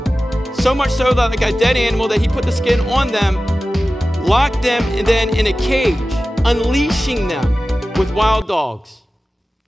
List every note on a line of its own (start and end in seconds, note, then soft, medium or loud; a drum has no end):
0.05 0.25 A1 loud
0.05 0.42 A2 medium
0.05 0.42 A3 medium
0.05 0.42 C4 medium
0.05 2.14 C4 medium
0.05 0.42 E4 medium
0.05 2.14 A4 medium
0.05 0.53 C5 loud
0.05 0.42 C5 medium
0.05 2.14 E5 medium
0.05 6.33 B5 medium
0.05 kick loud
0.05 closed hi-hat medium
0.19 closed hi-hat soft
0.32 0.42 A1 medium
0.32 closed hi-hat medium
0.45 0.82 A2 medium
0.45 0.82 A3 medium
0.45 0.82 C4 medium
0.45 0.82 E4 medium
0.45 0.82 B4 loud
0.45 closed hi-hat soft
0.58 0.77 A1 medium
0.58 0.82 B4 medium
0.58 kick loud
0.58 snare loud
0.58 closed hi-hat medium
0.84 1.04 A1 loud
0.84 1.21 A2 medium
0.84 1.21 A3 medium
0.84 1.21 C4 medium
0.84 1.21 E4 medium
0.84 1.20 C5 loud
0.84 1.21 C5 loud
0.84 closed hi-hat medium
0.98 closed hi-hat medium
1.11 1.30 G1 medium
1.11 kick loud
1.11 closed hi-hat medium
1.24 1.74 A2 medium
1.24 1.74 A3 medium
1.24 1.74 C4 medium
1.24 1.74 E4 medium
1.24 1.72 A4 loud
1.24 1.74 B4 medium
1.37 1.56 G1 loud
1.37 closed hi-hat medium
1.51 closed hi-hat medium
1.64 1.83 A1 loud
1.64 kick loud
1.64 snare loud
1.64 closed hi-hat medium
1.77 2.13 A2 medium
1.77 2.13 A3 medium
1.77 2.13 C4 medium
1.77 2.13 E4 medium
1.77 2.24 G4 loud
1.77 2.13 B4 medium
1.77 closed hi-hat soft
1.90 2.00 A1 medium
1.90 closed hi-hat medium
2.03 closed hi-hat soft
2.16 2.35 E2 loud
2.16 2.53 G3 medium
2.16 4.25 G3 medium
2.16 2.53 D4 medium
2.16 2.53 E4 medium
2.16 2.53 B4 medium
2.16 4.25 D5 medium
2.16 6.33 E5 medium
2.16 kick loud
2.16 closed hi-hat medium
2.30 2.53 C5 medium
2.30 closed hi-hat soft
2.43 2.62 E2 medium
2.43 closed hi-hat medium
2.56 2.92 G3 medium
2.56 2.92 D4 medium
2.56 2.92 E4 medium
2.56 2.91 B4 loud
2.56 2.92 B4 loud
2.56 closed hi-hat soft
2.69 2.88 B1 loud
2.69 kick loud
2.69 snare loud
2.69 closed hi-hat medium
2.95 3.05 B1 medium
2.95 3.32 G3 medium
2.95 3.32 D4 medium
2.95 3.32 E4 medium
2.95 3.32 B4 loud
2.95 3.31 D5 loud
2.95 closed hi-hat medium
3.09 closed hi-hat soft
3.22 3.31 E2 medium
3.22 kick loud
3.22 closed hi-hat medium
3.35 3.84 G3 medium
3.35 3.84 D4 medium
3.35 3.84 E4 medium
3.35 3.59 B4 medium
3.35 3.84 B4 medium
3.48 3.57 E2 medium
3.48 closed hi-hat medium
3.61 3.85 G4 medium
3.61 closed hi-hat medium
3.74 3.93 E2 medium
3.74 kick loud
3.74 snare loud
3.74 closed hi-hat medium
3.87 4.24 G3 medium
3.87 4.24 D4 medium
3.87 4.24 E4 medium
3.87 4.23 F#4 loud
3.87 4.24 B4 medium
3.87 closed hi-hat soft
4.01 4.20 E2 loud
4.01 closed hi-hat medium
4.14 closed hi-hat soft
4.27 4.46 A1 loud
4.27 4.63 A2 medium
4.27 4.63 A3 medium
4.27 6.35 C4 medium
4.27 4.63 C4 medium
4.27 4.63 E4 medium
4.27 4.74 A4 loud
4.27 6.35 A4 medium
4.27 4.63 B4 medium
4.27 kick loud
4.27 closed hi-hat medium
4.40 closed hi-hat soft
4.53 4.63 A1 medium
4.53 closed hi-hat medium
4.66 5.03 A2 medium
4.66 5.03 A3 medium
4.66 5.03 C4 medium
4.66 5.03 E4 medium
4.66 5.03 B4 loud
4.66 closed hi-hat soft
4.80 4.99 A1 medium
4.80 5.03 G4 medium
4.80 kick loud
4.80 snare loud
4.80 clap medium
4.80 closed hi-hat medium
5.05 5.25 A1 loud
5.05 5.42 A2 medium
5.05 5.42 A3 medium
5.05 5.42 C4 medium
5.05 5.42 E4 medium
5.05 5.41 A4 loud
5.05 5.42 B4 loud
5.05 clap medium
5.05 closed hi-hat medium
5.19 closed hi-hat soft
5.32 5.51 G1 medium
5.32 kick loud
5.32 closed hi-hat medium
5.45 5.95 A2 medium
5.45 5.95 A3 medium
5.45 5.95 C4 medium
5.45 5.95 E4 medium
5.45 5.93 F#4 loud
5.45 5.95 B4 medium
5.58 5.77 G1 loud
5.58 closed hi-hat medium
5.72 closed hi-hat medium
5.85 6.04 A1 loud
5.85 kick loud
5.85 snare loud
5.85 clap medium
5.85 closed hi-hat medium
5.98 6.34 A2 medium
5.98 6.34 A3 medium
5.98 6.34 C4 medium
5.98 6.45 E4 loud
5.98 6.34 E4 medium
5.98 6.34 B4 medium
5.98 closed hi-hat soft
6.11 6.21 A1 medium
6.11 closed hi-hat medium
6.24 closed hi-hat soft
6.37 6.56 B1 loud
6.37 6.74 B2 medium
6.37 6.74 F#3 medium
6.37 6.74 B3 medium
6.37 6.74 D4 medium
6.37 8.42 B4 medium
6.37 6.74 B4 medium
6.37 8.42 D5 medium
6.37 8.42 F#5 medium
6.37 8.42 D6 medium
6.37 kick loud
6.37 closed hi-hat medium
6.51 6.74 A4 medium
6.51 closed hi-hat soft
6.64 6.83 B1 medium
6.64 closed hi-hat medium
6.77 7.13 B2 medium
6.77 7.13 F#3 medium
6.77 7.13 B3 medium
6.77 7.13 D4 medium
6.77 7.12 A4 loud
6.77 7.13 B4 loud
6.77 closed hi-hat soft
6.90 7.09 F#1 medium
6.90 kick medium
6.90 snare loud
6.90 clap medium
6.90 closed hi-hat medium
7.16 7.26 F#1 medium
7.16 7.53 B2 medium
7.16 7.53 F#3 medium
7.16 7.53 B3 medium
7.16 7.53 D4 medium
7.16 7.52 B4 loud
7.16 7.53 B4 loud
7.16 closed hi-hat medium
7.30 closed hi-hat medium
7.43 7.52 B1 medium
7.43 kick loud
7.43 closed hi-hat medium
7.55 8.05 B2 medium
7.55 8.05 F#3 medium
7.55 8.05 B3 medium
7.55 8.05 D4 medium
7.55 7.80 B4 loud
7.55 8.05 B4 medium
7.69 7.78 B1 medium
7.69 closed hi-hat medium
7.82 8.06 G4 medium
7.82 closed hi-hat medium
7.95 8.05 A1 medium
7.95 kick loud
7.95 snare loud
7.95 clap medium
7.95 closed hi-hat medium
8.08 8.42 B2 medium
8.08 8.42 F#3 medium
8.08 8.42 B3 medium
8.08 8.42 D4 medium
8.08 8.42 A4 loud
8.08 8.42 B4 medium
8.08 closed hi-hat soft
8.22 8.41 A1 medium
8.22 closed hi-hat medium
8.35 closed hi-hat medium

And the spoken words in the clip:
So much so that, like a dead animal, that he put the skin on them locked them and then in a cage, unleashing them with wild dogs